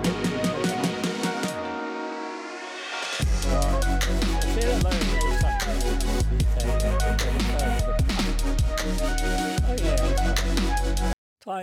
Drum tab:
CC |--------------------------------|--------------------------------|x-------------------------------|--------------------------------|
HH |x---x---x---ox--x---x---x---xx--|--------------------------------|x---x---x---x---x---x---x---x---|x---x---x---x---x---x---x---x---|
CP |--------------------------------|--------------------------------|----------------x---------------|----------------x---------------|
SD |o---o---o---o---o---o---o---o---|----------------------------o-o-|--------------------o-----------|--o-o---------------------------|
BD |--------------------------------|--------------------------------|o-------------------------------|o-----------o-------------------|

CC |--------------------------------|--------------------------------|--------------------------------|
HH |x---x---x---x---x---x---x---x---|x---x---x---x---x---x---x---o---|x---x---x---x---x---x---x---x---|
CP |----------------x---------------|----------------x---------------|----------------x---------------|
SD |--------------------o-----------|--o-o---------------------------|--------------------o-----------|
BD |o-------------------------------|o-----------o-------------------|o-------------------------------|